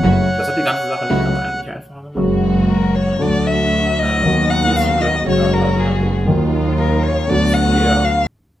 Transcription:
<<
  \new Staff \with { instrumentName = "Bandoneon" } { \time 4/4 \key fis \minor \tempo 4 = 117 fis''2. r4 | \key fis \major r1 | r1 | r1 | }
  \new Staff \with { instrumentName = "Violin" } { \time 4/4 \key fis \minor cis''2. r4 | \key fis \major r4 ais'8 cis''8 d''8 e''4 dis''8~ | dis''8 fis''8 eis''8 dis''8 cis''8 ais'8 gis'8. r16 | r4 ais'8 cis''8 d''8 fis''4 eis''8 | }
  \new Staff \with { instrumentName = "String section" } { \time 4/4 \key fis \minor <a e' fis'>8 r4. <a e' fis'>8 r4. | \key fis \major <gis ais fis'>2 <a d' fis'>2 | <b dis' fis'>2 <gis cis' fis'>2 | <fis dis' eis'>2 <b d' fis'>2 | }
  \new Staff \with { instrumentName = "Grand piano" } { \clef bass \time 4/4 \key fis \minor <fis, cis fis a e'>8 r4. <cis, cis fis a e'>8 r4. | \key fis \major <fis, cis fis gis ais fis'>2 <d, d fis a fis'>2 | <dis, dis fis b fis'>2 <fis, cis fis gis fis'>2 | <dis, dis fis ais eis'>2 <d, d fis b fis'>2 | }
  \new Staff \with { instrumentName = "Double bass" } { \clef bass \time 4/4 \key fis \minor fis,,8 r2. r8 | \key fis \major fis,,2 d,2 | dis,2 fis,,2 | dis,2 d,2 | }
>>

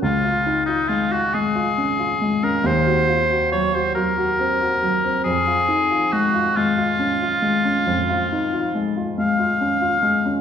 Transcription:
<<
  \new Staff \with { instrumentName = "Oboe" } { \time 12/8 \key cis \mixolydian \tempo 4. = 46 eis'8. dis'16 eis'16 fis'16 gis'4~ gis'16 ais'16 c''4 cis''16 c''16 ais'4. | gis'4 fis'8 eis'2~ eis'8. r16 eis''4. | }
  \new Staff \with { instrumentName = "Grand piano" } { \time 12/8 \key cis \mixolydian cis,16 eis'16 dis'16 eis'16 gis16 eis'16 gis16 eis'16 cis'16 eis'16 gis16 cis'16 ees,16 ges'16 eis'16 ges'16 ges16 ges'16 ges16 ges'16 c'16 ges'16 ges16 c'16 | eis,16 eis'16 dis'16 eis'16 gis16 eis'16 gis16 eis'16 cis'16 eis'16 gis16 cis'16 eis,16 eis'16 dis'16 eis'16 gis16 eis'16 gis16 eis'16 cis'16 eis'16 gis16 cis'16 | }
>>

